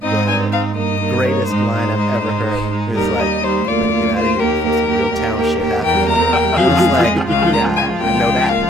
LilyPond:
<<
  \new Staff \with { instrumentName = "Violin" } { \time 6/8 \key aes \major \tempo 4. = 83 ees''8 aes''8 f''8 ees''4 des''8 | c''2~ c''8 r8 | bes'8 ees''8 c''8 d''4 c''8 | bes'2~ bes'8 r8 |
g''8 bes''8 g''8 f''4 ees''8 | f''8 bes''8 aes''8 g''4 f''8 | }
  \new Staff \with { instrumentName = "Violin" } { \time 6/8 \key aes \major ees'8 ees'8 ees'8 ees'8 ees'8 ees'8 | ees'8 ees'8 ees'8 ees'8 ees'8 ees'8 | ees'8 ees'8 ees'8 f'8 f'8 f'8 | g'8 g'8 g'8 g'8 g'8 g'8 |
bes'4. aes'4. | f'2. | }
  \new Staff \with { instrumentName = "Viola" } { \clef bass \time 6/8 \key aes \major c'8 c'8 c'8 bes8 bes8 bes8 | aes8 aes8 aes8 aes8 aes8 aes8 | g8 g8 g8 bes8 bes8 bes8 | bes8 bes8 bes8 bes8 bes8 bes8 |
e16 g16 bes16 c'16 bes16 g16 c16 f16 aes16 c'16 aes16 f16 | des16 f16 bes16 f16 des16 f16 bes16 f16 des16 f16 bes16 f16 | }
  \new Staff \with { instrumentName = "Cello" } { \clef bass \time 6/8 \key aes \major aes,4. g,4. | aes,4. aes,4. | ees,4. d,4. | ees,4. ees,4. |
e,4. f,4. | des,4. des,4. | }
>>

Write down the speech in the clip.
the greatest line I've ever heard. He was like, "You better get out of here before some real town shit happen to you." And I was like, "Yeah, I, I know that.